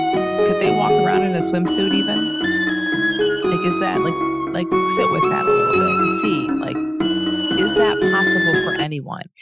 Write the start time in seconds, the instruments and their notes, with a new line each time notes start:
Already playing: violin F#5
0.13 upright bass F#2, kalimba F#4, violin D#5
0.38 kalimba G#4
0.64 upright bass D#2, kalimba F#4, violin F#5
0.89 kalimba G#4
1.14 upright bass F#2, kalimba F#4
1.40 kalimba E4
1.65 upright bass D#2, kalimba D#4, violin F#6
1.91 kalimba C#4
2.16 kalimba D#4
2.41 upright bass F#2, kalimba E4, violin A6
2.67 kalimba D#4, violin G#6
2.92 upright bass C#2, kalimba E4
3.19 kalimba G#4, violin F#6
3.44 upright bass F#2, kalimba F#4, violin D#6
3.70 kalimba E4
3.95 upright bass C#2, kalimba F#4, violin C#6
4.21 kalimba E4
4.47 kalimba E4
4.72 upright bass F#2, kalimba F#4, violin C#6
4.97 kalimba A4
5.23 upright bass C#2, kalimba F#4, violin E6
5.47 kalimba G#4
5.73 upright bass F#2, kalimba F#4
5.99 kalimba E4
6.23 upright bass C#2, kalimba D#4
6.49 kalimba C#4
6.75 kalimba D#4
7.00 upright bass F#2, kalimba E4, violin F#6
7.26 kalimba D#4
7.51 upright bass C#2, kalimba E4
7.76 kalimba G#4
8.02 upright bass F#2, kalimba F#4, violin A6
8.27 kalimba E4
8.53 upright bass C#2, kalimba F#4, violin G#6
8.78 kalimba E4, violin F#6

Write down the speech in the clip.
Could they walk around in a swimsuit even? Like, is that like, like sit with that a little bit and see, like, is that possible for anyone?